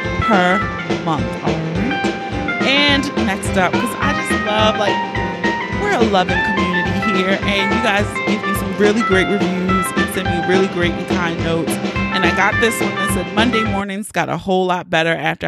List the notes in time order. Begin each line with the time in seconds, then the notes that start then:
Already playing: C5
0.03 C2 F3 C4 F4 A4, kick, snare
0.13 snare
0.20 C4 F4 A4 E5, snare
0.33 A1 F3 C4 F4 A4 F5, snare, hi-hat pedal
0.48 F1 C4 F4 A4 E5, snare
0.61 F1 F3 C4 F4 A4 D5, kick, snare
0.70 snare
0.77 C4 F4 A4 F5, snare
0.84 snare
0.89 A1 F3 C4 F4 A4, snare, hi-hat pedal
1.06 C4 F4 A4, muted upright bass stroke, snare
1.13 snare
1.18 A1 F3 C4 F4 A4, kick, snare
1.27 snare
1.35 C4 F4 A4, snare
1.46 D2 F3 C4 F4 A4, snare, hi-hat pedal
1.63 C4 F4 A4, snare
1.75 G1 G2 D3 F3 B3 F4 G4, kick, snare
1.84 snare
1.91 F3 B3 F4 G4 G5, muted upright bass stroke, snare
2.03 B1 F3 B3 F4 G4, snare, hi-hat pedal
2.19 F3 B3 F4 G4, snare
2.26 snare
2.32 D2 G2 D3 F3 B3 F4 G4, kick, snare
2.41 snare
2.48 F3 B3 F4 G4 F5, snare
2.60 B1 F3 B3 F4 G4 D#5, snare, hi-hat pedal
2.77 B1 F3 B3 F4 G4 C5, snare
2.88 C2 C3 G3 C4 E4 G4, kick, snare
2.97 snare
3.05 C4 E4 G4, muted upright bass stroke, snare
3.17 E2 G3 C4 E4 G4, snare, hi-hat pedal
3.33 C4 E4 G4, snare
3.39 snare
3.45 F2 C3 G3 C4 E4 G4, kick, snare
3.53 snare
3.62 C4 E4 G4, snare
3.73 A2 G3 C4 E4 G4 C5, snare, hi-hat pedal
3.90 C4 E4 G4, muted upright bass stroke, snare
4.02 C2 C3 G3 C4 E4 G4 D#5, kick, snare
4.10 snare
4.18 C4 E4 G4 C5, snare
4.30 E2 G3 C4 E4 G4 D#5, snare, hi-hat pedal
4.46 C4 E4 G4 G5, muted upright bass stroke, snare
4.53 snare
4.58 G2 C3 G3 C4 E4 G4 D#5, kick, snare
4.67 snare
4.75 C4 E4 G4 G5, muted upright bass stroke, snare
4.86 E2 G3 C4 E4 G4 A#5, snare, hi-hat pedal
5.03 C2 C4 E4 G4 G5, snare
5.15 G1 G2 D3 F3 B3 F4 G4 A#5, kick, snare
5.24 snare
5.31 F3 B3 F4 G4, muted upright bass stroke, snare
5.43 B1 F3 B3 F4 G4 A#5, snare, hi-hat pedal
5.60 F3 B3 F4 G4 B5, snare
5.67 snare
5.72 C2 G2 D3 F3 B3 F4 G4, kick, snare
5.81 snare
5.88 F3 B3 F4 G4, muted upright bass stroke, snare
6.00 E2 F3 B3 F4 G4, snare, hi-hat pedal
6.16 F3 B3 F4 G4, snare
6.28 C2 C3 G3 C4 E4 G4 A5, kick, snare
6.37 snare
6.45 C4 E4 G4, snare
6.57 E2 G3 C4 E4 G4 C6, snare, hi-hat pedal
6.73 C4 E4 G4 A5, snare
6.80 snare
6.85 G2 C3 G3 C4 E4 G4 G5, kick, snare
7.01 C4 E4 G4 E5, muted upright bass stroke
7.14 E2 G3 C4 E4 G4, snare, hi-hat pedal
7.30 C2 C4 E4 G4, snare
7.42 C2 C3 G3 C4 E4 G4 C5, kick, snare
7.51 snare
7.58 C4 E4 G4 A4, snare
7.69 E2 C3 G3 C4 E4 G4 A4, snare, hi-hat pedal
7.86 C4 E4 G4 C5, snare
7.98 G2 G3 C4 E4 G4 D5, kick, snare
8.15 C4 E4 G4 C5, snare
8.27 A2 C3 G3 C4 E4 G4, snare, hi-hat pedal
8.43 G2 C4 E4 G4 D5, snare
8.54 F1 F3 C4 F4 A4 C5, kick, snare
8.64 snare
8.71 C4 F4 A4, snare
8.83 A1 F3 C4 F4 A4, snare, hi-hat pedal
8.99 C4 F4 A4 E5, muted upright bass stroke, snare
9.11 C2 F3 C4 F4 A4 F5, kick, snare
9.28 C4 F4 A4, muted upright bass stroke, snare
9.40 D2 F3 C4 F4 A4, snare, hi-hat pedal
9.56 F2 C4 F4 A4, snare
9.68 C2 C3 G3 C4 E4 G4 E5, kick, snare
9.77 snare
9.85 C4 E4 G4 C5, muted upright bass stroke, snare
9.97 E2 C3 G3 C4 E4 G4 D5, snare, hi-hat pedal
10.13 C4 E4 G4 E5, muted upright bass stroke, snare
10.25 G2 G3 C4 E4 G4 G5, kick, snare
10.33 snare
10.41 C4 E4 G4 G5, muted upright bass stroke, snare
10.53 A2 C3 G3 C4 E4 G4 E5, snare, hi-hat pedal
10.70 C3 C4 E4 G4 D5, snare
10.82 C2 C3 G3 C4 E4 G4 C5, kick, snare
10.98 C4 E4 G4, muted upright bass stroke, snare
11.10 E2 C3 G3 C4 E4 G4, snare, hi-hat pedal
11.26 C4 E4 G4, snare
11.38 G2 G3 C4 E4 G4, kick, snare
11.54 C4 E4 G4, muted upright bass stroke
11.67 A2 C3 G3 C4 E4 G4, snare, hi-hat pedal
11.84 C4 E4 G4, snare
11.96 C2 C3 G3 C4 E4 G4 C5, kick, snare
12.12 C4 E4 G4 A4, snare
12.24 E2 C3 G3 C4 E4 G4 A4, snare, hi-hat pedal
12.39 C4 E4 G4 C5, muted upright bass stroke, snare
12.51 G2 G3 C4 E4 G4 D5, kick, snare
12.68 C4 E4 G4 C5, muted upright bass stroke, snare
12.80 A2 C3 G3 C4 E4 G4, snare, hi-hat pedal
12.97 C3 C4 E4 G4 D5, snare
13.09 C2 C3 G3 C4 E4 G4 C5, kick, snare
13.25 C4 E4 G4, snare
13.37 E2 C3 G3 C4 E4 G4, snare, hi-hat pedal
13.53 C4 E4 G4 E5, muted upright bass stroke, snare
13.65 G2 G3 C4 E4 G4 G5, kick, snare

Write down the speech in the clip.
per month. All right. And next up, because I just love like we're a loving community here and you guys give me some really great reviews and send me really great and kind notes and i got this one that said monday mornings got a whole lot better after